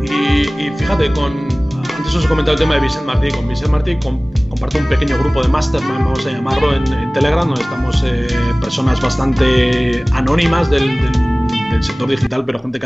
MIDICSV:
0, 0, Header, 1, 5, 480
1, 0, Start_track
1, 0, Tempo, 714286
1, 1734, Time_signature, 4, 2, 24, 8
1, 8244, End_track
2, 0, Start_track
2, 0, Title_t, "Sitar"
2, 0, Program_c, 0, 104
2, 63, Note_on_c, 0, 67, 94
2, 543, Note_off_c, 0, 67, 0
2, 546, Note_on_c, 0, 64, 80
2, 1228, Note_off_c, 0, 64, 0
2, 1231, Note_on_c, 0, 65, 62
2, 1262, Note_off_c, 0, 65, 0
2, 1267, Note_on_c, 0, 64, 76
2, 1484, Note_off_c, 0, 64, 0
2, 1499, Note_on_c, 0, 65, 77
2, 1736, Note_off_c, 0, 65, 0
2, 1739, Note_on_c, 0, 62, 67
2, 2669, Note_off_c, 0, 62, 0
2, 3186, Note_on_c, 0, 63, 75
2, 3418, Note_off_c, 0, 63, 0
2, 3421, Note_on_c, 0, 64, 86
2, 3901, Note_off_c, 0, 64, 0
2, 3904, Note_on_c, 0, 67, 95
2, 4379, Note_on_c, 0, 69, 87
2, 4393, Note_off_c, 0, 67, 0
2, 4890, Note_off_c, 0, 69, 0
2, 4890, Note_on_c, 0, 67, 87
2, 5102, Note_on_c, 0, 65, 79
2, 5118, Note_off_c, 0, 67, 0
2, 5583, Note_off_c, 0, 65, 0
2, 5586, Note_on_c, 0, 64, 79
2, 5930, Note_off_c, 0, 64, 0
2, 5959, Note_on_c, 0, 65, 79
2, 6261, Note_off_c, 0, 65, 0
2, 6264, Note_on_c, 0, 64, 58
2, 6294, Note_off_c, 0, 64, 0
2, 6297, Note_on_c, 0, 65, 83
2, 7010, Note_off_c, 0, 65, 0
2, 7013, Note_on_c, 0, 67, 78
2, 7255, Note_on_c, 0, 69, 85
2, 7260, Note_off_c, 0, 67, 0
2, 7736, Note_off_c, 0, 69, 0
2, 7744, Note_on_c, 0, 69, 91
2, 8192, Note_off_c, 0, 69, 0
2, 8222, Note_on_c, 0, 67, 79
2, 8244, Note_off_c, 0, 67, 0
2, 8244, End_track
3, 0, Start_track
3, 0, Title_t, "Tine electric piano"
3, 0, Program_c, 1, 4
3, 0, Control_c, 1, 64, 127
3, 0, Note_on_c, 1, 52, 79
3, 0, Note_on_c, 1, 57, 77
3, 0, Note_on_c, 1, 62, 76
3, 0, Note_on_c, 1, 67, 75
3, 0, Note_on_c, 1, 72, 88
3, 149, Note_off_c, 1, 52, 0
3, 153, Note_off_c, 1, 57, 0
3, 157, Note_off_c, 1, 62, 0
3, 161, Note_off_c, 1, 67, 0
3, 165, Note_off_c, 1, 72, 0
3, 186, Note_on_c, 1, 52, 61
3, 192, Note_on_c, 1, 57, 56
3, 200, Note_on_c, 1, 62, 58
3, 210, Note_on_c, 1, 67, 54
3, 218, Note_on_c, 1, 74, 71
3, 502, Note_off_c, 1, 52, 0
3, 505, Note_off_c, 1, 57, 0
3, 509, Note_off_c, 1, 62, 0
3, 514, Note_off_c, 1, 67, 0
3, 518, Note_off_c, 1, 74, 0
3, 531, Note_on_c, 1, 50, 46
3, 539, Note_on_c, 1, 57, 53
3, 546, Note_on_c, 1, 62, 51
3, 555, Note_on_c, 1, 67, 52
3, 563, Note_on_c, 1, 72, 63
3, 575, Note_on_c, 1, 52, 57
3, 582, Note_off_c, 1, 50, 0
3, 1418, Note_off_c, 1, 57, 0
3, 1421, Note_off_c, 1, 62, 0
3, 1426, Note_off_c, 1, 67, 0
3, 1430, Note_off_c, 1, 72, 0
3, 1436, Note_off_c, 1, 52, 0
3, 1488, Note_on_c, 1, 50, 67
3, 1496, Note_on_c, 1, 55, 62
3, 1503, Control_c, 1, 64, 0
3, 1503, Note_on_c, 1, 60, 61
3, 1512, Note_on_c, 1, 65, 60
3, 1521, Note_on_c, 1, 69, 71
3, 1637, Control_c, 1, 64, 127
3, 2043, Note_off_c, 1, 50, 0
3, 2046, Note_off_c, 1, 55, 0
3, 2050, Note_off_c, 1, 60, 0
3, 2055, Note_off_c, 1, 65, 0
3, 2059, Note_off_c, 1, 69, 0
3, 2102, Note_on_c, 1, 50, 63
3, 2112, Note_on_c, 1, 55, 58
3, 2120, Note_on_c, 1, 60, 56
3, 2128, Note_on_c, 1, 65, 56
3, 2135, Note_on_c, 1, 72, 65
3, 2962, Note_off_c, 1, 50, 0
3, 2967, Note_off_c, 1, 55, 0
3, 2972, Note_off_c, 1, 60, 0
3, 2976, Note_off_c, 1, 65, 0
3, 2979, Note_off_c, 1, 72, 0
3, 3166, Note_on_c, 1, 48, 67
3, 3174, Note_on_c, 1, 53, 58
3, 3181, Note_on_c, 1, 58, 62
3, 3183, Control_c, 1, 64, 0
3, 3191, Note_on_c, 1, 63, 60
3, 3199, Note_on_c, 1, 66, 56
3, 3236, Note_off_c, 1, 66, 0
3, 3243, Note_on_c, 1, 67, 72
3, 3311, Control_c, 1, 64, 127
3, 3610, Note_off_c, 1, 48, 0
3, 3615, Note_off_c, 1, 53, 0
3, 3618, Note_off_c, 1, 58, 0
3, 3623, Note_off_c, 1, 63, 0
3, 3645, Note_on_c, 1, 45, 82
3, 3649, Note_off_c, 1, 67, 0
3, 3652, Note_on_c, 1, 50, 81
3, 3660, Note_on_c, 1, 55, 74
3, 3662, Control_c, 1, 64, 0
3, 3669, Note_on_c, 1, 60, 81
3, 3677, Note_on_c, 1, 64, 93
3, 3775, Control_c, 1, 64, 127
3, 3987, Note_off_c, 1, 45, 0
3, 3991, Note_off_c, 1, 50, 0
3, 3994, Note_off_c, 1, 55, 0
3, 3999, Note_off_c, 1, 60, 0
3, 4003, Note_off_c, 1, 64, 0
3, 4021, Note_on_c, 1, 45, 61
3, 4029, Note_on_c, 1, 50, 55
3, 4036, Note_on_c, 1, 55, 55
3, 4046, Note_on_c, 1, 60, 57
3, 4053, Note_on_c, 1, 64, 68
3, 4339, Note_off_c, 1, 45, 0
3, 4344, Note_off_c, 1, 50, 0
3, 4347, Note_off_c, 1, 55, 0
3, 4352, Note_off_c, 1, 60, 0
3, 4356, Note_off_c, 1, 64, 0
3, 4364, Note_on_c, 1, 45, 59
3, 4372, Note_on_c, 1, 50, 50
3, 4380, Note_on_c, 1, 55, 50
3, 4389, Note_on_c, 1, 60, 55
3, 4397, Note_on_c, 1, 62, 65
3, 5250, Note_off_c, 1, 45, 0
3, 5254, Note_off_c, 1, 50, 0
3, 5258, Note_off_c, 1, 55, 0
3, 5263, Note_off_c, 1, 60, 0
3, 5267, Note_off_c, 1, 62, 0
3, 5326, Note_on_c, 1, 45, 68
3, 5335, Note_on_c, 1, 50, 63
3, 5341, Control_c, 1, 64, 0
3, 5344, Note_on_c, 1, 55, 64
3, 5351, Note_on_c, 1, 60, 61
3, 5361, Note_on_c, 1, 53, 74
3, 5450, Control_c, 1, 64, 127
3, 5882, Note_off_c, 1, 45, 0
3, 5886, Note_off_c, 1, 50, 0
3, 5891, Note_off_c, 1, 55, 0
3, 5894, Note_off_c, 1, 60, 0
3, 5899, Note_off_c, 1, 53, 0
3, 5942, Note_on_c, 1, 45, 58
3, 5950, Note_on_c, 1, 50, 61
3, 5958, Note_on_c, 1, 55, 58
3, 5967, Note_on_c, 1, 60, 57
3, 5976, Note_on_c, 1, 62, 74
3, 6803, Note_off_c, 1, 45, 0
3, 6806, Note_off_c, 1, 50, 0
3, 6811, Note_off_c, 1, 55, 0
3, 6815, Note_off_c, 1, 60, 0
3, 6820, Note_off_c, 1, 62, 0
3, 7006, Note_on_c, 1, 46, 67
3, 7016, Note_on_c, 1, 51, 62
3, 7023, Control_c, 1, 64, 0
3, 7023, Note_on_c, 1, 56, 60
3, 7032, Note_on_c, 1, 61, 57
3, 7039, Note_on_c, 1, 64, 59
3, 7076, Note_off_c, 1, 64, 0
3, 7083, Note_on_c, 1, 65, 72
3, 7152, Control_c, 1, 64, 127
3, 7450, Note_off_c, 1, 46, 0
3, 7455, Note_off_c, 1, 51, 0
3, 7459, Note_off_c, 1, 56, 0
3, 7464, Note_off_c, 1, 61, 0
3, 7484, Note_on_c, 1, 45, 82
3, 7489, Note_off_c, 1, 65, 0
3, 7492, Note_on_c, 1, 50, 75
3, 7501, Control_c, 1, 64, 0
3, 7502, Note_on_c, 1, 55, 76
3, 7510, Note_on_c, 1, 60, 75
3, 7518, Note_on_c, 1, 64, 91
3, 7637, Control_c, 1, 64, 127
3, 7826, Note_off_c, 1, 45, 0
3, 7830, Note_off_c, 1, 50, 0
3, 7835, Note_off_c, 1, 55, 0
3, 7839, Note_off_c, 1, 60, 0
3, 7844, Note_off_c, 1, 64, 0
3, 7861, Note_on_c, 1, 45, 63
3, 7868, Note_on_c, 1, 50, 60
3, 7878, Note_on_c, 1, 55, 56
3, 7886, Note_on_c, 1, 60, 54
3, 7894, Note_on_c, 1, 62, 69
3, 8180, Note_off_c, 1, 45, 0
3, 8183, Note_off_c, 1, 50, 0
3, 8188, Note_off_c, 1, 55, 0
3, 8192, Note_off_c, 1, 60, 0
3, 8196, Note_off_c, 1, 62, 0
3, 8200, Note_on_c, 1, 45, 59
3, 8208, Note_on_c, 1, 50, 56
3, 8217, Note_on_c, 1, 55, 54
3, 8244, Note_off_c, 1, 45, 0
3, 8244, Note_off_c, 1, 50, 0
3, 8244, Note_off_c, 1, 55, 0
3, 8244, End_track
4, 0, Start_track
4, 0, Title_t, "Fingered electric bass"
4, 0, Program_c, 2, 33
4, 199, Note_on_c, 2, 40, 76
4, 283, Note_off_c, 2, 40, 0
4, 539, Note_on_c, 2, 36, 79
4, 856, Note_off_c, 2, 36, 0
4, 1006, Note_on_c, 2, 36, 86
4, 1125, Note_off_c, 2, 36, 0
4, 1155, Note_on_c, 2, 48, 79
4, 1240, Note_off_c, 2, 48, 0
4, 1394, Note_on_c, 2, 36, 81
4, 1480, Note_off_c, 2, 36, 0
4, 1497, Note_on_c, 2, 34, 74
4, 1699, Note_off_c, 2, 34, 0
4, 1738, Note_on_c, 2, 34, 82
4, 1940, Note_off_c, 2, 34, 0
4, 2120, Note_on_c, 2, 33, 78
4, 2407, Note_off_c, 2, 33, 0
4, 2460, Note_on_c, 2, 34, 73
4, 2864, Note_off_c, 2, 34, 0
4, 2928, Note_on_c, 2, 33, 80
4, 3134, Note_off_c, 2, 33, 0
4, 3179, Note_on_c, 2, 37, 81
4, 3380, Note_off_c, 2, 37, 0
4, 3421, Note_on_c, 2, 35, 79
4, 3621, Note_off_c, 2, 35, 0
4, 3659, Note_on_c, 2, 36, 89
4, 3860, Note_off_c, 2, 36, 0
4, 4039, Note_on_c, 2, 40, 74
4, 4123, Note_off_c, 2, 40, 0
4, 4381, Note_on_c, 2, 36, 82
4, 4697, Note_off_c, 2, 36, 0
4, 4846, Note_on_c, 2, 36, 83
4, 4965, Note_off_c, 2, 36, 0
4, 4996, Note_on_c, 2, 48, 77
4, 5081, Note_off_c, 2, 48, 0
4, 5236, Note_on_c, 2, 36, 79
4, 5321, Note_off_c, 2, 36, 0
4, 5338, Note_on_c, 2, 34, 88
4, 5540, Note_off_c, 2, 34, 0
4, 5579, Note_on_c, 2, 34, 88
4, 5780, Note_off_c, 2, 34, 0
4, 5960, Note_on_c, 2, 33, 69
4, 6301, Note_off_c, 2, 33, 0
4, 6301, Note_on_c, 2, 34, 72
4, 6705, Note_off_c, 2, 34, 0
4, 6767, Note_on_c, 2, 33, 79
4, 6973, Note_off_c, 2, 33, 0
4, 7016, Note_on_c, 2, 37, 82
4, 7131, Note_off_c, 2, 37, 0
4, 7144, Note_on_c, 2, 37, 76
4, 7234, Note_off_c, 2, 37, 0
4, 7255, Note_on_c, 2, 49, 79
4, 7458, Note_off_c, 2, 49, 0
4, 7496, Note_on_c, 2, 36, 89
4, 7698, Note_off_c, 2, 36, 0
4, 7876, Note_on_c, 2, 40, 73
4, 7961, Note_off_c, 2, 40, 0
4, 8215, Note_on_c, 2, 36, 79
4, 8244, Note_off_c, 2, 36, 0
4, 8244, End_track
5, 0, Start_track
5, 0, Title_t, "Drums"
5, 47, Note_on_c, 9, 42, 58
5, 114, Note_off_c, 9, 42, 0
5, 196, Note_on_c, 9, 36, 76
5, 263, Note_off_c, 9, 36, 0
5, 295, Note_on_c, 9, 42, 63
5, 319, Note_on_c, 9, 37, 90
5, 362, Note_off_c, 9, 42, 0
5, 387, Note_off_c, 9, 37, 0
5, 530, Note_on_c, 9, 42, 49
5, 536, Note_on_c, 9, 36, 73
5, 597, Note_off_c, 9, 42, 0
5, 604, Note_off_c, 9, 36, 0
5, 671, Note_on_c, 9, 36, 71
5, 738, Note_off_c, 9, 36, 0
5, 775, Note_on_c, 9, 42, 59
5, 842, Note_off_c, 9, 42, 0
5, 1004, Note_on_c, 9, 36, 78
5, 1010, Note_on_c, 9, 42, 55
5, 1072, Note_off_c, 9, 36, 0
5, 1077, Note_off_c, 9, 42, 0
5, 1148, Note_on_c, 9, 42, 44
5, 1215, Note_off_c, 9, 42, 0
5, 1243, Note_on_c, 9, 42, 69
5, 1273, Note_on_c, 9, 37, 94
5, 1310, Note_off_c, 9, 42, 0
5, 1340, Note_off_c, 9, 37, 0
5, 1490, Note_on_c, 9, 42, 63
5, 1494, Note_on_c, 9, 36, 90
5, 1557, Note_off_c, 9, 42, 0
5, 1561, Note_off_c, 9, 36, 0
5, 1729, Note_on_c, 9, 42, 82
5, 1796, Note_off_c, 9, 42, 0
5, 1965, Note_on_c, 9, 42, 60
5, 2032, Note_off_c, 9, 42, 0
5, 2116, Note_on_c, 9, 36, 77
5, 2183, Note_off_c, 9, 36, 0
5, 2218, Note_on_c, 9, 42, 71
5, 2243, Note_on_c, 9, 37, 92
5, 2285, Note_off_c, 9, 42, 0
5, 2310, Note_off_c, 9, 37, 0
5, 2454, Note_on_c, 9, 42, 49
5, 2457, Note_on_c, 9, 36, 77
5, 2521, Note_off_c, 9, 42, 0
5, 2524, Note_off_c, 9, 36, 0
5, 2699, Note_on_c, 9, 42, 60
5, 2766, Note_off_c, 9, 42, 0
5, 2925, Note_on_c, 9, 36, 81
5, 2932, Note_on_c, 9, 42, 53
5, 2992, Note_off_c, 9, 36, 0
5, 2999, Note_off_c, 9, 42, 0
5, 3068, Note_on_c, 9, 42, 44
5, 3135, Note_off_c, 9, 42, 0
5, 3164, Note_on_c, 9, 42, 73
5, 3194, Note_on_c, 9, 37, 93
5, 3231, Note_off_c, 9, 42, 0
5, 3261, Note_off_c, 9, 37, 0
5, 3304, Note_on_c, 9, 36, 82
5, 3371, Note_off_c, 9, 36, 0
5, 3411, Note_on_c, 9, 42, 67
5, 3478, Note_off_c, 9, 42, 0
5, 3550, Note_on_c, 9, 36, 81
5, 3617, Note_off_c, 9, 36, 0
5, 3649, Note_on_c, 9, 42, 89
5, 3655, Note_on_c, 9, 36, 101
5, 3716, Note_off_c, 9, 42, 0
5, 3722, Note_off_c, 9, 36, 0
5, 3886, Note_on_c, 9, 42, 61
5, 3953, Note_off_c, 9, 42, 0
5, 4036, Note_on_c, 9, 36, 74
5, 4104, Note_off_c, 9, 36, 0
5, 4135, Note_on_c, 9, 42, 68
5, 4160, Note_on_c, 9, 37, 84
5, 4203, Note_off_c, 9, 42, 0
5, 4227, Note_off_c, 9, 37, 0
5, 4372, Note_on_c, 9, 42, 51
5, 4377, Note_on_c, 9, 36, 77
5, 4440, Note_off_c, 9, 42, 0
5, 4444, Note_off_c, 9, 36, 0
5, 4511, Note_on_c, 9, 36, 69
5, 4578, Note_off_c, 9, 36, 0
5, 4611, Note_on_c, 9, 42, 63
5, 4678, Note_off_c, 9, 42, 0
5, 4843, Note_on_c, 9, 36, 77
5, 4844, Note_on_c, 9, 42, 58
5, 4910, Note_off_c, 9, 36, 0
5, 4911, Note_off_c, 9, 42, 0
5, 4984, Note_on_c, 9, 42, 44
5, 5052, Note_off_c, 9, 42, 0
5, 5080, Note_on_c, 9, 42, 74
5, 5111, Note_on_c, 9, 37, 91
5, 5148, Note_off_c, 9, 42, 0
5, 5178, Note_off_c, 9, 37, 0
5, 5329, Note_on_c, 9, 42, 63
5, 5335, Note_on_c, 9, 36, 95
5, 5397, Note_off_c, 9, 42, 0
5, 5402, Note_off_c, 9, 36, 0
5, 5571, Note_on_c, 9, 42, 86
5, 5639, Note_off_c, 9, 42, 0
5, 5806, Note_on_c, 9, 42, 58
5, 5874, Note_off_c, 9, 42, 0
5, 5957, Note_on_c, 9, 36, 78
5, 6024, Note_off_c, 9, 36, 0
5, 6054, Note_on_c, 9, 42, 67
5, 6079, Note_on_c, 9, 37, 86
5, 6121, Note_off_c, 9, 42, 0
5, 6146, Note_off_c, 9, 37, 0
5, 6292, Note_on_c, 9, 42, 50
5, 6297, Note_on_c, 9, 36, 75
5, 6359, Note_off_c, 9, 42, 0
5, 6364, Note_off_c, 9, 36, 0
5, 6431, Note_on_c, 9, 36, 73
5, 6499, Note_off_c, 9, 36, 0
5, 6536, Note_on_c, 9, 42, 64
5, 6604, Note_off_c, 9, 42, 0
5, 6673, Note_on_c, 9, 42, 47
5, 6741, Note_off_c, 9, 42, 0
5, 6764, Note_on_c, 9, 36, 79
5, 6767, Note_on_c, 9, 42, 61
5, 6831, Note_off_c, 9, 36, 0
5, 6835, Note_off_c, 9, 42, 0
5, 6905, Note_on_c, 9, 42, 45
5, 6929, Note_on_c, 9, 37, 31
5, 6972, Note_off_c, 9, 42, 0
5, 6996, Note_off_c, 9, 37, 0
5, 6999, Note_on_c, 9, 42, 70
5, 7029, Note_on_c, 9, 37, 98
5, 7066, Note_off_c, 9, 42, 0
5, 7096, Note_off_c, 9, 37, 0
5, 7142, Note_on_c, 9, 36, 80
5, 7209, Note_off_c, 9, 36, 0
5, 7246, Note_on_c, 9, 42, 62
5, 7313, Note_off_c, 9, 42, 0
5, 7386, Note_on_c, 9, 36, 77
5, 7401, Note_on_c, 9, 37, 28
5, 7453, Note_off_c, 9, 36, 0
5, 7468, Note_off_c, 9, 37, 0
5, 7485, Note_on_c, 9, 42, 82
5, 7492, Note_on_c, 9, 36, 99
5, 7552, Note_off_c, 9, 42, 0
5, 7559, Note_off_c, 9, 36, 0
5, 7723, Note_on_c, 9, 42, 57
5, 7790, Note_off_c, 9, 42, 0
5, 7872, Note_on_c, 9, 36, 73
5, 7940, Note_off_c, 9, 36, 0
5, 7969, Note_on_c, 9, 42, 64
5, 7993, Note_on_c, 9, 37, 87
5, 8036, Note_off_c, 9, 42, 0
5, 8061, Note_off_c, 9, 37, 0
5, 8203, Note_on_c, 9, 42, 49
5, 8212, Note_on_c, 9, 36, 76
5, 8244, Note_off_c, 9, 36, 0
5, 8244, Note_off_c, 9, 42, 0
5, 8244, End_track
0, 0, End_of_file